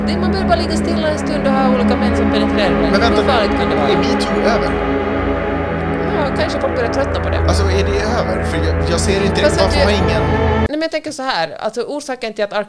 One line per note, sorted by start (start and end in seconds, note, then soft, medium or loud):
0.00 10.66 A1 medium
0.00 10.66 E2 medium
0.00 10.66 E3 medium
0.00 6.95 G#3 medium
0.00 3.26 E4 soft
0.25 6.95 C#4 medium
1.58 6.96 G#4 medium
7.69 10.66 A3 medium
9.04 10.66 A4 medium
9.55 10.66 C4 medium
10.00 10.66 A2 medium